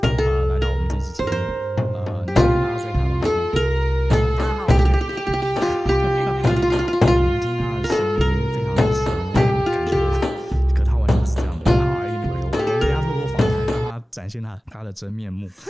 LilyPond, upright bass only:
\new Staff \with { instrumentName = "Upright bass" } { \clef bass \time 4/4 \tempo 4 = 103 c,2 g,8 g,4. | c,8 r8 c,8 r8 c,2 | c,8 r8 c,8 r8 c,2 | c,8 r8 c,8 r8 c,2 |
c,8 r8 c,8 r8 c,2 | c,8 r8 c,8 r8 c,2 | }